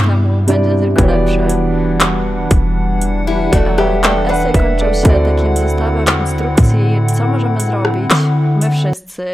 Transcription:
Already playing: G2 C3 G3 B3 D4 E4 B4
0.47 C3 G3 D4 E4 D5, closed hi-hat
0.96 E1 E3 G3 B3 D4 F#4 F#5, kick, closed hi-hat
1.01 G4 C#5
1.09 D5
1.49 closed hi-hat
2.00 clap, closed hi-hat
2.51 E1, kick, closed hi-hat
3.01 closed hi-hat
3.27 G3 E4
3.53 E1 A3 F#4 A4 D5, kick, closed hi-hat
3.78 B3 G4 B4 E5, cross-stick
4.04 A4 D5 G5, clap, closed hi-hat
4.29 D4 B4 F#5
4.54 E1 B4 E5, kick, closed hi-hat
4.81 A4 D5
5.03 D2 D3 C4 E4, kick, closed hi-hat
5.08 F#4 D5
5.56 closed hi-hat
6.07 E2, clap, closed hi-hat
6.33 D2
6.57 A2, kick, closed hi-hat
7.08 closed hi-hat
7.60 closed hi-hat
7.85 cross-stick
8.10 D3, clap, closed hi-hat
8.61 closed hi-hat

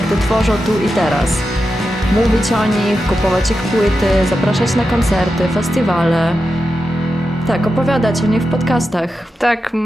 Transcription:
Already playing: E1 E2 B2 E3 B3 E4 B4 E5
0.17 B1 E2 B2 E3, kick
0.40 B1 E2 B2 E3, kick, open hi-hat
0.64 open hi-hat
0.86 E1 E2 B2 E3, snare, open hi-hat
1.09 A#1 E2 B2 E3, open hi-hat
1.22 kick
1.32 B1 B2 F#3 B3 F#4 C#5, kick, crash
1.56 B1, kick, open hi-hat
1.78 B1 B2 F#3 B3, snare, open hi-hat
2.02 F#2 B2 F#3 B3, kick, open hi-hat
2.25 F#2 B2 F#3 B3, kick, open hi-hat
2.49 open hi-hat
2.71 B1 B2 F#3 B3, snare, open hi-hat
2.95 A1 B2 F#3 B3, open hi-hat
3.06 kick
3.18 B1 B2 F#3 B3, kick, open hi-hat
3.41 B1, kick, open hi-hat
3.64 B1 B2 F#3 B3, snare, open hi-hat
3.87 F#2 B2 F#3 B3, kick, open hi-hat
4.10 F#2 B2 F#3 B3, kick, snare
4.22 snare
4.32 high tom
4.44 high tom
4.55 B1 B2 F#3 B3, mid tom
4.66 mid tom
4.78 A1 B2 F#3 B3, floor tom
4.90 floor tom
5.01 E1 E2 B2 E3 E4 B4 F#5, kick, floor tom, crash

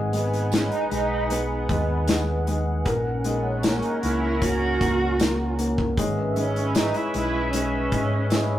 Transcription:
Already playing: G#1 G#3 D#4 B4 F#5 G#5
0.13 G#3 B3, closed hi-hat
0.33 closed hi-hat
0.52 G#3 C#4, snare, closed hi-hat, tambourine
0.72 D#4, closed hi-hat
0.91 B1 G#3 D#4, closed hi-hat
1.30 G#3 B3, closed hi-hat
1.69 D#2 G#3, kick, closed hi-hat
2.08 G#3, snare, closed hi-hat, tambourine
2.47 G#3, closed hi-hat
2.85 A#1 C#4 A#4, kick, closed hi-hat
3.24 G#3 B3, closed hi-hat
3.63 A#3 C#4, snare, closed hi-hat, tambourine
3.82 D#4, closed hi-hat
4.03 C#2 A#3 E4, closed hi-hat
4.42 A#3 F#4, kick, closed hi-hat
4.80 C#2 A#3, kick, closed hi-hat
5.20 A#3, snare, closed hi-hat, tambourine
5.58 A#3, closed hi-hat
5.78 kick
5.97 G#1 G#3 C#4 B4 E5, kick, closed hi-hat
6.36 G#3 C#4, closed hi-hat
6.56 closed hi-hat
6.75 G#3 D#4, snare, closed hi-hat, tambourine
6.94 E4, closed hi-hat
7.14 B1 G#3 E4, closed hi-hat
7.53 G#3 C#4, closed hi-hat
7.92 G#2 G#3, kick, closed hi-hat
8.30 G#3, snare, closed hi-hat, tambourine

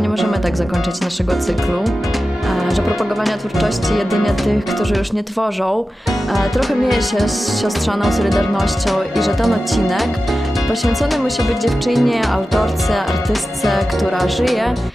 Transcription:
Already playing: F#2 F#3 A#3 C#4 E4 F4
0.18 F#3 A#3 C#4 F4 F#4 C#5 D#5 F5, open hi-hat
0.35 kick, closed hi-hat
0.46 C#2, closed hi-hat
0.73 F#4 C#5 D#5 F5, kick, closed hi-hat
0.91 closed hi-hat
1.02 snare, clap, closed hi-hat
1.19 kick
1.29 C#2 G#3 B3 D#4 F4, open hi-hat
1.47 G#1, snare, closed hi-hat
1.58 C#2 C#3 G#3 B3 F4 G#4 B4 C#5 F5, kick, closed hi-hat
1.86 G#3 B3 D#4 F4, kick, closed hi-hat
2.03 D#2 G#4 B4 C#5 F5, kick, closed hi-hat
2.14 C#2, snare, clap, closed hi-hat
2.42 G#3 B3 D#4 F4, kick, open hi-hat
2.60 closed hi-hat
2.70 F2, kick, closed hi-hat
2.88 G#4 B4 C#5 F5
2.98 closed hi-hat
3.16 closed hi-hat
3.26 snare, clap, closed hi-hat
3.54 D#2 D#3 F#3 A#3 C#4 F4 F#4 C#5 D#5 F5, kick, open hi-hat
3.72 A#1, snare, closed hi-hat
3.82 D#2 F#4 C#5 D#5 F5, kick, closed hi-hat, tambourine
4.10 F#3 A#3 C#4 F4 F#4 C#5 D#5 F5, closed hi-hat
4.28 C#2, kick, closed hi-hat
4.38 C#2, snare, clap, closed hi-hat, tambourine
4.66 F#3 A#3 C#4 F4 F#4 C#5 D#5 F5, snare, open hi-hat, tambourine
4.84 kick, closed hi-hat
4.95 kick, snare
6.06 G#1 F#3 G#3 A#3 B3 D#4 F#4 G#4 A#4 B4 F#5, kick, closed hi-hat, crash, tambourine
6.35 G#1 G#4 A#4 B4 F#5, kick, closed hi-hat
6.53 kick, closed hi-hat
6.63 snare, clap, closed hi-hat, tambourine
6.81 B1
6.90 B1 G#4 A#4 B4 F#5, kick, open hi-hat, tambourine
7.09 closed hi-hat
7.19 G#1 A#3 B3 D#4 F#4, kick, closed hi-hat, tambourine
7.47 G#2 A#3 B3 D#4 G#4, closed hi-hat, tambourine
7.65 closed hi-hat
7.75 D#2, snare, clap, closed hi-hat, tambourine
8.03 D#2 D#3 A#3 C#4 F4 F#4 C#5 D#5 F5, kick, open hi-hat, tambourine
8.21 snare, closed hi-hat
8.31 F#4 C#5 D#5 F5, kick, closed hi-hat, tambourine
8.59 D#2 F#4 C#5 D#5 F5, kick, closed hi-hat
8.77 kick, closed hi-hat
8.87 snare, clap, closed hi-hat, tambourine
9.05 D#2
9.15 D#2 F#4 C#5 D#5 F5, open hi-hat, tambourine
9.33 kick, closed hi-hat
9.43 F#2 A#3 C#4 F4 F#4, closed hi-hat, tambourine
9.71 D#3 A#3 C#4 F4 F#4, kick, closed hi-hat, tambourine
9.89 closed hi-hat
9.99 D#2, snare, clap, closed hi-hat, tambourine
10.17 kick
10.27 C#2 C#3 G#3 B3 D#4 F4 G#4, open hi-hat, tambourine
10.45 snare, closed hi-hat
10.55 G#4 B4 C#5 F5, kick, closed hi-hat, tambourine
10.83 C#2 G#4 B4 C#5 F5, kick, closed hi-hat
11.01 kick, closed hi-hat
11.11 snare, clap, closed hi-hat, tambourine
11.29 C#2
11.39 C#2 G#4 B4 C#5 F5, kick, open hi-hat, tambourine
11.57 closed hi-hat
11.67 C#2 B3 D#4 F4 G#4, kick, closed hi-hat, tambourine
11.95 C#3 B3 D#4 F4 G#4, closed hi-hat, tambourine
12.13 closed hi-hat
12.23 C#2, snare, clap, closed hi-hat, tambourine
12.51 D#2 D#3 F#3 C#4 F4 F#4 A#4 C#5 D#5 F5, kick, open hi-hat, tambourine
12.69 snare, closed hi-hat
12.79 F#4 C#5 D#5 F5, kick, closed hi-hat, tambourine
13.07 D#2 F#4 C#5 D#5 F5, closed hi-hat
13.25 kick, closed hi-hat
13.35 snare, clap, closed hi-hat, tambourine
13.54 C#2
13.63 C#2 F#4 C#5 D#5 F5, snare, open hi-hat, tambourine
13.81 kick, closed hi-hat
13.91 D#2 C#4 F4 F#4 A#4, closed hi-hat, tambourine
14.19 C#2 C#4 F4 F#4 A#4, closed hi-hat, tambourine
14.37 D#2, closed hi-hat
14.48 snare, clap, closed hi-hat, tambourine
14.66 A#1
14.76 A#1, open hi-hat, tambourine

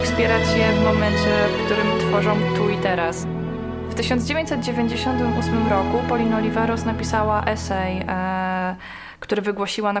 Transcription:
Already playing: E1 E2 E4
0.06 A3 B4 E5
0.58 G#3
1.01 G#3 D#5
1.05 F#4 B4
1.50 C#5
1.56 A4
2.05 F#3 F#4 B4
3.21 A3 F#4
4.43 E1 E2 B3 E4 G#4 G#5

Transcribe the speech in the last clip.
wspierać je w momencie, w którym tworzą tu i teraz. W 1998 roku Pauline Oliveros napisała esej, e, który wygłosiła na